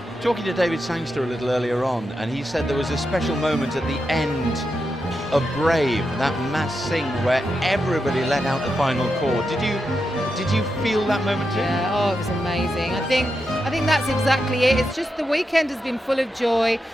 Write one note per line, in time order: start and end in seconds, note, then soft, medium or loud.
0.05 2.34 A#2 soft
0.05 1.28 A#3 soft
0.05 2.34 A#3 soft
0.05 1.29 D#4 soft
0.05 1.92 G4 medium
0.05 1.92 G5 medium
0.10 1.97 D#5 medium
1.30 2.53 A#3 soft
1.30 2.54 D4 soft
1.96 2.38 D5 soft
1.96 2.38 F5 soft
2.58 2.86 D#2 medium
2.58 2.66 D#2 medium
2.58 2.66 A#3 medium
2.58 2.90 D#4 medium
2.58 2.87 D#4 medium
2.58 2.67 D#5 loud
2.88 3.17 D#2 medium
2.88 2.97 D#2 medium
2.88 2.97 A#3 medium
2.88 3.20 F4 medium
2.88 3.19 F4 medium
2.88 3.19 F5 loud
3.19 3.47 D#2 medium
3.19 3.28 D#2 medium
3.19 3.64 A#3 medium
3.19 3.28 A#3 medium
3.19 3.65 D#4 medium
3.19 3.35 G4 medium
3.19 3.36 G4 medium
3.19 3.35 G5 loud
3.34 3.51 D#5 medium
3.34 3.50 D#5 medium
3.34 3.51 D#6 loud
3.50 3.58 D#2 medium
3.50 3.59 D#2 medium
3.50 3.78 D#2 medium
3.50 3.59 A#3 medium
3.50 3.67 D5 medium
3.50 3.66 D5 medium
3.50 3.66 D6 loud
3.66 3.80 A#4 medium
3.66 3.72 A#4 medium
3.66 3.82 A#5 medium
3.81 4.09 D#2 medium
3.81 3.89 D#2 medium
3.81 3.89 A#3 medium
3.81 3.95 C5 medium
3.81 4.11 C5 medium
3.81 4.11 C6 loud
4.11 4.19 D#2 medium
4.11 4.20 D#2 medium
4.11 4.39 D#2 medium
4.11 4.21 A#3 medium
4.11 4.43 A#4 medium
4.11 4.41 A#5 loud
4.41 4.50 D#2 medium
4.41 4.70 D#2 medium
4.41 4.50 A#3 medium
4.41 4.86 A#3 medium
4.41 4.87 D#4 medium
4.41 4.72 G#4 medium
4.41 4.73 G#4 medium
4.41 4.72 G#5 loud
4.72 4.80 D#2 medium
4.72 5.00 D#2 medium
4.72 4.80 A#3 medium
4.72 4.86 G4 medium
4.72 5.03 G4 medium
4.72 5.03 G5 loud
5.02 5.10 F1 medium
5.02 5.11 F2 medium
5.02 5.31 F2 medium
5.02 5.11 A#3 medium
5.02 5.32 G#4 medium
5.02 5.11 G#4 medium
5.02 5.33 G#5 loud
5.33 5.41 F1 medium
5.33 5.41 F2 medium
5.33 5.61 F2 medium
5.33 5.41 A#3 medium
5.33 5.65 C5 medium
5.33 5.41 C5 medium
5.33 5.64 C6 loud
5.63 5.72 F1 medium
5.63 5.91 F2 medium
5.63 5.73 F2 medium
5.63 5.71 A#3 medium
5.63 6.08 A#3 medium
5.63 6.08 D4 medium
5.63 5.94 A#4 medium
5.63 5.72 A#4 medium
5.63 5.94 A#5 loud
5.93 6.02 F1 medium
5.93 6.22 F2 medium
5.93 6.03 F2 medium
5.93 6.02 A#3 medium
5.93 6.25 G#4 medium
5.93 6.02 G#4 medium
5.93 6.24 G#5 loud
6.23 6.32 G1 medium
6.23 6.33 G2 medium
6.23 6.52 G2 medium
6.23 6.32 A#3 medium
6.23 6.53 G4 medium
6.23 6.34 G4 medium
6.23 6.55 G5 loud
6.54 6.62 G1 medium
6.54 6.63 G2 medium
6.54 6.82 G2 medium
6.54 6.62 A#3 medium
6.54 7.16 F4 medium
6.54 7.14 F4 medium
6.54 7.15 F5 loud
6.84 6.93 G1 medium
6.84 6.93 G2 medium
6.84 7.12 G2 medium
6.84 6.92 A#3 medium
6.84 7.29 A#3 medium
6.84 7.29 D#4 medium
7.14 7.23 G1 medium
7.14 7.23 G2 medium
7.14 7.43 G2 medium
7.14 7.22 A#3 medium
7.14 7.29 D#4 medium
7.14 7.30 D#4 medium
7.14 7.30 D#5 medium
7.29 7.47 G4 medium
7.29 7.45 G4 medium
7.29 7.45 G5 medium
7.44 7.53 F1 medium
7.44 7.53 F2 medium
7.44 7.73 F2 medium
7.44 7.52 G#3 medium
7.44 7.60 F4 medium
7.44 7.61 F4 loud
7.44 7.60 F5 loud
7.60 7.76 G#4 medium
7.60 7.75 G#4 medium
7.60 7.67 G#5 medium
7.74 7.83 F1 medium
7.74 7.83 F2 medium
7.74 8.03 F2 medium
7.74 7.82 G#3 medium
7.74 8.05 G4 medium
7.74 7.84 G5 loud
8.04 8.14 F1 medium
8.04 8.33 F2 medium
8.04 8.14 F2 medium
8.04 8.12 G#3 medium
8.04 8.49 G#3 medium
8.04 8.49 C4 medium
8.04 8.49 F4 medium
8.04 8.22 G#4 medium
8.04 8.21 G#4 loud
8.04 8.21 G#5 loud
8.20 8.34 F5 medium
8.20 8.27 F5 medium
8.20 8.36 F6 loud
8.35 8.44 F1 medium
8.35 8.63 F2 medium
8.35 8.44 F2 medium
8.35 8.43 G#3 medium
8.35 8.67 D#5 medium
8.35 8.66 D#5 loud
8.35 8.66 D#6 loud
8.65 8.73 F1 medium
8.65 8.93 F2 medium
8.65 8.74 F2 medium
8.65 8.73 G#3 medium
8.65 9.25 G#3 medium
8.65 8.96 D5 loud
8.65 8.74 D5 medium
8.65 8.96 D6 loud
8.95 9.03 F1 medium
8.95 9.23 F2 medium
8.95 9.04 F2 medium
8.95 9.04 G#3 medium
8.95 9.25 C5 loud
8.95 9.26 C5 loud
8.95 9.25 C6 loud
9.25 9.33 F1 medium
9.25 9.53 F2 medium
9.25 9.34 F2 medium
9.25 9.34 G#3 medium
9.25 9.69 G#3 medium
9.25 9.70 C4 medium
9.25 9.70 F4 medium
9.25 9.57 A#4 loud
9.25 9.56 A#4 loud
9.25 9.55 A#5 loud
9.55 9.63 F1 medium
9.55 9.83 F2 medium
9.55 9.65 F2 medium
9.55 9.64 G#3 medium
9.55 9.86 G#4 medium
9.55 9.85 G#5 loud
9.85 9.93 G1 medium
9.85 10.13 G2 medium
9.85 9.95 G2 medium
9.85 9.94 C4 medium
9.85 10.00 A#4 loud
9.85 10.17 A#4 loud
9.85 10.15 A#5 loud
10.15 10.23 G1 medium
10.15 10.43 G2 medium
10.15 10.25 G2 medium
10.15 10.24 C4 medium
10.15 10.29 D5 medium
10.15 10.24 D5 loud
10.15 10.46 D6 loud
10.46 10.54 G1 medium
10.46 10.73 G2 medium
10.46 10.55 G2 medium
10.46 10.89 C4 medium
10.46 10.55 C4 medium
10.46 10.90 E4 medium
10.46 10.59 C5 medium
10.46 10.76 C5 medium
10.46 10.77 C6 loud
10.76 10.84 G1 medium
10.76 11.03 G2 medium
10.76 10.85 G2 medium
10.76 10.84 C4 medium
10.76 10.82 A#4 medium
10.76 10.93 A#4 medium
10.76 10.82 A#5 loud
10.92 11.06 G4 medium
10.92 11.08 G4 medium
10.92 11.07 G5 medium
11.06 11.14 G#1 medium
11.06 11.33 G#2 medium
11.06 11.15 G#2 medium
11.06 11.14 C4 medium
11.06 11.36 G#4 loud
11.06 11.37 G#4 loud
11.06 11.14 G#5 loud
11.36 11.44 G#1 medium
11.36 11.63 G#2 medium
11.36 11.46 G#2 medium
11.36 11.45 C4 medium
11.36 11.96 G4 loud
11.36 11.95 G5 loud
11.65 11.73 G#1 medium
11.65 11.93 G#2 medium
11.65 11.75 G#2 medium
11.65 11.74 C4 medium
11.65 12.10 C4 medium
11.65 12.10 F4 medium
11.96 12.04 G#1 medium
11.96 12.23 G#2 medium
11.96 12.05 G#2 medium
11.96 12.05 C4 medium
11.96 12.26 F4 loud
11.96 12.27 F4 medium
11.96 12.27 F5 loud
12.26 12.34 D#2 medium
12.26 12.54 D#2 medium
12.26 12.35 D#2 medium
12.26 12.34 A#3 medium
12.26 12.56 G4 loud
12.26 12.57 G4 medium
12.26 12.57 G5 loud
12.56 12.64 D#2 medium
12.56 12.65 D#2 medium
12.56 12.85 D#2 medium
12.56 12.65 A#3 medium
12.56 12.86 G#4 loud
12.56 12.66 G#4 loud
12.56 12.87 G#5 loud
12.87 13.15 D#2 medium
12.87 12.96 D#2 medium
12.87 12.95 A#3 medium
12.87 13.31 A#3 medium
12.87 13.32 D#4 medium
12.87 13.03 A#4 loud
12.87 13.03 A#5 loud
13.01 13.16 G5 medium
13.01 13.09 G5 loud
13.01 13.18 G6 loud
13.16 13.26 D#2 medium
13.16 13.45 D#2 medium
13.16 13.26 D#2 medium
13.16 13.25 A#3 medium
13.16 13.30 F5 loud
13.16 13.25 F5 loud
13.16 13.48 F6 loud
13.46 13.56 G#1 medium
13.46 13.76 G#2 medium
13.46 13.57 G#2 medium
13.46 13.56 C4 medium
13.46 13.60 D#5 loud
13.46 13.56 D#5 loud
13.46 13.56 D#6 loud
13.78 13.86 G#1 medium
13.78 14.05 G#2 medium
13.78 13.87 G#2 medium
13.78 13.86 C4 medium
13.78 14.10 D5 loud
13.78 14.08 D5 loud
13.78 14.08 D6 loud
14.08 14.17 G#1 loud
14.08 14.36 G#2 medium
14.08 14.17 G#2 medium
14.08 14.52 C4 medium
14.08 14.17 C4 medium
14.08 14.52 D#4 medium
14.08 14.38 C5 loud
14.08 14.17 C5 loud
14.08 14.39 C6 loud
14.38 14.47 G#1 medium
14.38 14.66 G#2 medium
14.38 14.48 G#2 medium
14.38 14.47 C4 medium
14.38 14.52 G#4 loud
14.38 14.47 G#4 loud
14.38 14.69 G#5 loud
14.69 14.77 D2 loud
14.69 14.94 D2 medium
14.69 14.78 D2 medium
14.69 14.78 C4 medium
14.69 14.83 F4 loud
14.69 14.94 F4 loud
14.69 14.94 F5 loud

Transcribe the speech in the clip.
Talking to David Sangster a little earlier on, and he said there was a special moment at the end of Brave, that mass sing where everybody let out the final chord. Did you did you feel that moment too? Yeah, oh, it was amazing. I think I think that's exactly it. It's just the weekend has been full of joy.